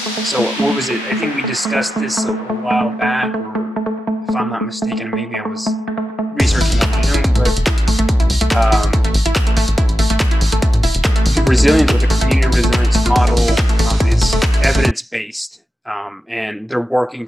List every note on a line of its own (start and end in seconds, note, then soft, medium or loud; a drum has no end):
0.00 downlifter medium
0.06 0.16 A3 medium
0.17 0.21 A3 medium
0.38 0.42 A3 medium
0.59 0.68 A3 medium
0.69 0.73 A3 medium
0.90 0.94 A3 medium
1.12 1.22 A3 medium
1.23 1.26 A3 medium
1.44 1.47 A3 medium
1.65 1.74 A3 medium
1.75 1.79 A3 medium
1.96 2.00 A3 medium
2.17 2.27 A3 medium
2.28 2.32 A3 medium
2.49 2.53 A3 medium
2.71 2.80 A3 medium
2.81 2.85 A3 medium
3.02 3.06 A3 medium
3.23 3.33 A3 medium
3.34 3.38 A3 medium
3.55 3.59 A3 medium
3.76 3.85 A3 medium
3.86 3.90 A3 medium
4.07 4.11 A3 medium
4.29 4.39 A3 medium
4.40 4.43 A3 medium
4.61 4.64 A3 medium
4.82 4.91 A3 medium
4.92 4.96 A3 medium
5.13 5.17 A3 medium
5.34 5.44 A3 medium
5.45 5.49 A3 medium
5.66 5.70 A3 medium
5.88 5.96 A3 medium
5.97 6.01 A3 medium
6.19 6.23 A3 medium
6.40 6.46 A3 loud
6.40 kick loud
6.40 closed hi-hat medium
6.40 crash loud
6.40 impact medium
6.51 6.58 A1 medium
6.51 closed hi-hat medium
6.61 6.69 A1 medium
6.61 6.71 E4 medium
6.61 open hi-hat loud
6.72 6.79 A1 medium
6.72 closed hi-hat medium
6.82 6.86 A3 medium
6.82 kick loud
6.82 clap loud
6.82 closed hi-hat medium
6.93 6.99 A3 loud
6.93 closed hi-hat medium
7.03 7.11 A1 loud
7.03 open hi-hat loud
7.14 7.22 A1 medium
7.14 7.23 E4 medium
7.14 closed hi-hat medium
7.24 kick loud
7.24 closed hi-hat medium
7.35 7.43 A2 medium
7.35 7.39 A3 medium
7.35 closed hi-hat medium
7.45 7.54 E1 loud
7.45 7.52 A3 loud
7.45 open hi-hat loud
7.56 7.64 E1 medium
7.56 closed hi-hat medium
7.66 7.77 E4 medium
7.66 kick loud
7.66 clap loud
7.66 closed hi-hat medium
7.78 closed hi-hat medium
7.88 7.96 A1 medium
7.88 7.92 A3 medium
7.88 open hi-hat loud
7.99 8.06 A1 medium
7.99 8.05 A3 loud
7.99 closed hi-hat medium
8.09 kick loud
8.09 closed hi-hat medium
8.20 8.27 C2 medium
8.20 8.29 E4 medium
8.20 closed hi-hat medium
8.30 8.38 C2 medium
8.30 open hi-hat loud
8.41 8.49 C2 medium
8.41 8.45 A3 medium
8.41 closed hi-hat medium
8.51 8.58 A3 loud
8.51 kick loud
8.51 clap loud
8.51 closed hi-hat medium
8.62 closed hi-hat medium
8.72 8.81 A1 loud
8.72 8.82 E4 medium
8.72 open hi-hat loud
8.83 8.91 A1 medium
8.83 closed hi-hat medium
8.93 8.97 A3 medium
8.93 kick loud
8.93 closed hi-hat medium
9.04 9.12 A1 medium
9.04 9.10 A3 loud
9.04 closed hi-hat medium
9.14 9.23 A1 loud
9.14 open hi-hat loud
9.26 9.33 A1 medium
9.26 9.35 E4 medium
9.26 closed hi-hat medium
9.36 kick loud
9.36 clap loud
9.36 closed hi-hat medium
9.47 9.50 A3 medium
9.47 closed hi-hat medium
9.57 9.65 A1 loud
9.57 9.63 A3 loud
9.57 open hi-hat loud
9.68 9.75 A1 medium
9.68 closed hi-hat medium
9.78 9.88 E4 medium
9.78 kick loud
9.78 closed hi-hat medium
9.89 9.96 A1 medium
9.89 closed hi-hat medium
9.99 10.07 A1 medium
9.99 10.03 A3 medium
9.99 open hi-hat loud
10.10 10.18 A1 medium
10.10 10.16 A3 loud
10.10 closed hi-hat medium
10.20 kick loud
10.20 clap loud
10.20 closed hi-hat medium
10.31 10.40 E4 medium
10.31 closed hi-hat medium
10.41 10.50 A1 loud
10.41 open hi-hat loud
10.52 10.60 A1 medium
10.52 10.56 A3 medium
10.52 closed hi-hat medium
10.62 10.69 A3 loud
10.62 kick loud
10.62 closed hi-hat medium
10.73 10.81 A2 medium
10.73 closed hi-hat medium
10.83 10.92 E1 loud
10.83 10.93 E4 medium
10.83 open hi-hat loud
10.95 11.02 E1 medium
10.95 closed hi-hat medium
11.05 11.09 A3 medium
11.05 kick loud
11.05 clap loud
11.05 closed hi-hat medium
11.16 11.22 A3 loud
11.16 closed hi-hat medium
11.26 11.34 A1 loud
11.26 open hi-hat loud
11.37 11.44 A1 medium
11.37 11.46 E4 medium
11.37 closed hi-hat medium
11.47 kick loud
11.47 closed hi-hat medium
11.58 11.65 C2 medium
11.58 11.62 A3 medium
11.58 closed hi-hat medium
11.68 11.76 C2 medium
11.68 11.75 A3 loud
11.68 open hi-hat loud
11.79 11.87 C2 medium
11.79 closed hi-hat medium
11.89 11.99 E4 medium
11.89 kick loud
11.89 clap loud
11.89 closed hi-hat medium
12.00 closed hi-hat medium
12.10 12.19 A1 loud
12.10 12.14 A3 medium
12.10 open hi-hat loud
12.21 12.29 A1 medium
12.21 12.27 A3 loud
12.21 closed hi-hat medium
12.31 kick loud
12.31 closed hi-hat medium
12.42 12.50 A1 medium
12.42 12.51 E4 medium
12.42 closed hi-hat medium
12.52 12.61 A1 loud
12.52 open hi-hat loud
12.64 12.71 A1 medium
12.64 12.70 A3 medium
12.64 closed hi-hat medium
12.73 12.80 B3 medium
12.73 kick loud
12.73 clap loud
12.73 closed hi-hat medium
12.85 closed hi-hat medium
12.95 13.03 A1 loud
12.95 13.05 A3 loud
12.95 open hi-hat loud
13.06 13.13 A1 medium
13.06 13.15 F4 medium
13.06 closed hi-hat medium
13.16 13.20 A3 medium
13.16 kick loud
13.16 closed hi-hat medium
13.16 ride medium
13.27 13.34 A1 medium
13.27 13.33 A3 loud
13.27 closed hi-hat medium
13.37 13.45 A1 loud
13.37 open hi-hat loud
13.37 ride medium
13.48 13.56 A1 medium
13.48 13.57 E4 medium
13.48 closed hi-hat soft
13.58 kick loud
13.58 clap loud
13.58 closed hi-hat medium
13.69 13.73 A3 medium
13.69 closed hi-hat medium
13.79 13.88 A1 loud
13.79 13.86 A3 loud
13.79 open hi-hat loud
13.79 ride medium
13.90 13.98 A1 medium
13.90 closed hi-hat medium
14.00 14.10 E4 medium
14.00 kick loud
14.00 closed hi-hat medium
14.00 ride medium
14.12 14.19 A2 medium
14.12 closed hi-hat medium
14.21 14.30 E1 loud
14.21 14.25 A3 medium
14.21 open hi-hat loud
14.21 ride medium
14.33 14.40 E1 medium
14.33 14.39 A3 loud
14.33 closed hi-hat medium
14.43 kick loud
14.43 clap loud
14.43 closed hi-hat medium
14.43 ride medium
14.54 14.63 E4 medium
14.54 closed hi-hat medium
14.64 14.72 A1 medium
14.64 open hi-hat loud
14.64 ride medium
14.75 14.82 A1 medium
14.75 14.78 A3 medium
14.75 closed hi-hat medium
14.85 14.91 A3 loud
14.85 kick loud
14.85 closed hi-hat medium
14.85 ride medium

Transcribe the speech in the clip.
so what was it? I think we discussed this a, a while back, or if I'm not mistaken, maybe I was researching on my own, but um, the resilience or the community resilience model um, is evidence based, um, and they're working